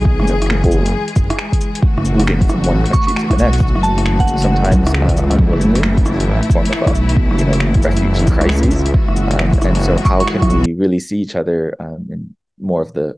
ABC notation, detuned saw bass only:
X:1
M:4/4
L:1/16
Q:"Swing 16ths" 1/4=135
K:F#m
V:1 name="Detuned saw bass" clef=bass
B,,, F,,,6- F,,, z2 F,,, z4 z | z F,,,6- F,,, A,,, z4 z B,,,2- | B,,, F,,,8- F,,, C,,6- | C,, F,,,6- F,,, A,,, z4 z B,,,2- |
B,,, F,,,8- F,,, C,,6 | z F,,,6- F,,, F,,, z4 z B,,,2 |]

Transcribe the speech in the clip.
you know people moving from one country to the next sometimes uh, unwillingly in the form of a you know refugee crises um, and so how can we really see each other um, in more of the